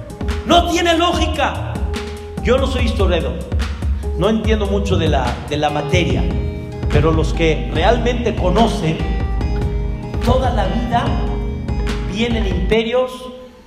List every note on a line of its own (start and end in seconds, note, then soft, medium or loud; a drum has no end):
0.10 0.68 G#4 medium
0.10 closed hi-hat medium
0.21 0.50 D#2 loud
0.21 kick loud
0.30 snare loud
0.30 clap loud
0.30 closed hi-hat medium
0.51 1.11 D#2 loud
0.51 kick loud
0.51 closed hi-hat medium
0.72 1.11 G4 medium
0.72 closed hi-hat medium
0.93 closed hi-hat medium
1.13 1.56 D#2 loud
1.13 1.30 D#4 medium
1.13 kick loud
1.13 closed hi-hat medium
1.34 1.73 A#4 medium
1.34 closed hi-hat medium
1.55 1.74 A#2 loud
1.55 closed hi-hat medium
1.75 2.15 D#2 loud
1.75 2.34 G#4 medium
1.75 kick loud
1.75 closed hi-hat medium
1.95 snare loud
1.95 clap loud
1.95 closed hi-hat medium
2.07 snare medium
2.17 closed hi-hat medium
2.37 2.57 D#2 loud
2.37 2.76 G4 medium
2.37 kick medium
2.37 closed hi-hat medium
2.58 2.78 D#2 loud
2.58 kick medium
2.58 closed hi-hat medium
2.79 2.99 C#2 loud
2.79 2.95 C#5 medium
2.79 kick loud
2.79 closed hi-hat medium
2.99 3.30 C#2 loud
2.99 3.38 B4 medium
2.99 kick medium
2.99 closed hi-hat medium
3.20 closed hi-hat medium
3.41 3.99 A#4 medium
3.41 closed hi-hat medium
3.52 3.74 C#2 loud
3.52 kick loud
3.61 snare loud
3.61 clap loud
3.61 closed hi-hat medium
3.73 3.82 D#2 loud
3.82 4.22 C#2 loud
3.82 kick loud
3.82 closed hi-hat medium
4.03 4.42 G#4 medium
4.03 closed hi-hat medium
4.24 closed hi-hat medium
4.44 4.87 C#2 loud
4.44 4.61 C#5 medium
4.44 kick loud
4.44 closed hi-hat medium
4.65 5.04 B4 medium
4.65 closed hi-hat medium
4.86 5.05 G#2 loud
4.86 closed hi-hat medium
5.06 5.26 C#2 loud
5.06 5.65 A#4 medium
5.06 kick medium
5.06 closed hi-hat medium
5.17 cross-stick medium
5.27 snare loud
5.27 clap loud
5.27 closed hi-hat medium
5.48 closed hi-hat medium
5.68 6.07 G#4 medium
5.68 closed hi-hat medium
5.79 cross-stick loud
5.89 open hi-hat medium
6.07 6.30 G#1 loud
6.07 6.78 B2 loud
6.07 6.79 D#3 medium
6.07 6.80 G#3 medium
6.07 6.26 G#4 medium
6.07 kick loud
6.13 6.81 D#4 loud
6.31 6.61 D#2 loud
6.31 6.69 A#4 medium
6.31 kick loud
6.72 7.30 G#4 medium
6.83 7.12 G#1 loud
6.83 kick loud
6.92 snare loud
6.92 clap loud
7.10 7.73 G#1 loud
7.10 7.47 B2 medium
7.10 7.48 D#3 medium
7.10 7.49 G#3 medium
7.10 kick loud
7.16 7.50 A#3 medium
7.34 7.73 G4 medium
7.53 7.71 B2 medium
7.53 7.72 D#3 medium
7.53 7.73 G#3 medium
7.59 7.74 B3 medium
7.73 8.18 G#1 loud
7.73 8.35 B2 loud
7.73 8.36 D#3 medium
7.73 8.37 G#3 medium
7.73 7.92 G#4 medium
7.73 kick loud
7.79 8.37 D#4 loud
7.96 8.35 A#4 medium
8.17 8.36 D#2 loud
8.37 8.77 G#1 loud
8.37 8.96 G#4 medium
8.37 kick loud
8.45 9.15 B2 medium
8.45 9.16 D#3 medium
8.45 9.17 G#3 medium
8.51 9.18 C#4 medium
8.57 snare loud
8.57 clap loud
8.69 snare medium
8.99 9.19 G#1 loud
8.99 9.38 G4 medium
8.99 kick medium
9.20 9.40 G#1 loud
9.20 kick medium
9.38 9.61 G#1 loud
9.38 10.09 B2 loud
9.38 10.10 D#3 medium
9.38 10.11 G#3 medium
9.38 9.57 G#4 medium
9.38 kick loud
9.44 10.12 D#4 loud
9.61 9.92 G#1 loud
9.61 10.00 A#4 medium
9.61 kick medium
10.03 10.61 G#4 medium
10.14 10.36 G#1 loud
10.14 kick loud
10.23 snare loud
10.23 clap loud
10.35 10.44 A#1 medium
10.42 10.84 G#1 loud
10.42 10.78 B2 medium
10.42 10.79 D#3 medium
10.42 10.80 G#3 medium
10.42 kick loud
10.47 10.81 D#4 medium
10.65 11.04 G4 medium
10.83 11.02 B2 medium
10.83 11.03 D#3 medium
10.83 11.04 G#3 medium
10.89 11.05 A#3 medium
11.03 11.49 G#1 loud
11.03 11.65 B2 loud
11.03 11.66 D#3 medium
11.03 11.67 G#3 medium
11.03 11.23 G#4 medium
11.03 kick loud
11.09 11.68 C#4 loud
11.27 11.66 A#4 medium
11.48 11.67 D#2 loud
11.68 12.08 G#1 loud
11.68 12.27 G#4 medium
11.68 kick medium
11.76 12.46 B2 medium
11.76 12.47 D#3 medium
11.76 12.48 G#3 medium
11.76 cross-stick medium
11.82 12.49 D#4 medium
11.89 snare loud
11.89 clap loud
12.30 12.50 G#1 loud
12.30 12.69 G4 medium
12.30 kick medium
12.41 cross-stick loud
12.51 12.71 G#1 loud
12.51 kick medium
12.69 12.74 D#3 medium
12.69 12.74 G3 medium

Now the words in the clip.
No tiene lógica. Yo no soy historiador. No entiendo mucho de la, de la materia, pero los que realmente conocen, toda la vida vienen imperios,